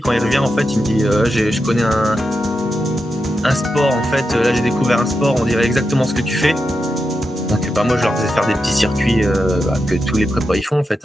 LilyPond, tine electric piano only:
\new Staff \with { instrumentName = "Tine electric piano" } { \time 4/4 \key cis \mixolydian \tempo 4 = 113 << { r1 | r2 r8 dis''16 fis''16 ais''4 | r1 | r2 r8 dis''16 fis''16 <gis' cis'' gis''>8 <ais' dis'' ais''>16 <cis'' fis''>16~ |
<cis'' fis''>16 r2. r8. | } \\ { <gis cis' dis' fis' b'>1 | <gis b dis' fis' ais'>1 | <gis cis' dis' fis' ais'>1 | <b cis' d' dis' fis' ais'>1 |
<gis cis' dis' fis' b'>1 | } >> }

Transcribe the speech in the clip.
Quand il revient, en fait, il me dit euh, Je connais un, un sport. En fait, là, j'ai découvert un sport. On dirait exactement ce que tu fais. Donc, bah, moi, je leur faisais faire des petits circuits euh, que tous les prépas ils font, en fait.